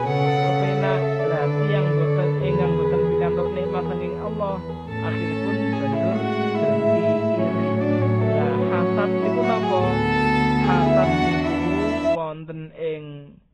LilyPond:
<<
  \new Staff \with { instrumentName = "Violin" } { \time 6/8 \key a \major \tempo 4. = 49 fis''4 e''8 d''4 cis''16 a'16 | b'4. r4. | a''4 gis''16 e''16 fis''8 e''4 | cis''8 d''16 cis''16 a'16 b'16 cis''8. e''16 fis''16 gis''16 |
a''4 gis''16 e''16 fis''8 e''4 | }
  \new Staff \with { instrumentName = "Violin" } { \time 6/8 \key a \major cis''16 a'16 cis''16 a'16 cis''16 a'16 d''16 b'16 d''16 b'16 d''16 b'16 | b'16 gis'16 b'16 gis'16 b'16 gis'16 b'16 gis'16 b'16 gis'16 b'16 gis'16 | a'4 gis'16 e'16 fis'8 e'4 | cis'8 d'16 cis'16 a16 b16 cis'8. e'16 fis'16 gis'16 |
a'4 gis'16 e'16 fis'8 e'4 | }
  \new Staff \with { instrumentName = "Viola" } { \time 6/8 \key a \major a'2. | gis'2~ gis'16 r8. | cis'4. gis4. | fis2. |
b4. d'4. | }
  \new Staff \with { instrumentName = "Cello" } { \clef bass \time 6/8 \key a \major cis4. d4. | e,4. e,4. | a,2.~ | a,2. |
d,4. e,4. | }
>>